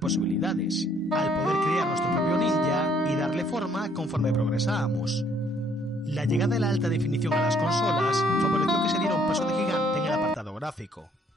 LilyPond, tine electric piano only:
\new Staff \with { instrumentName = "Tine electric piano" } { \time 6/8 \key f \minor \tempo 4. = 58 <f aes c' ees'>2. | <f c' ees' g'>2. | <bes, aes des' c''>2. | <bes, aes des' f'>2. |
<f aes c' ees'>2. | }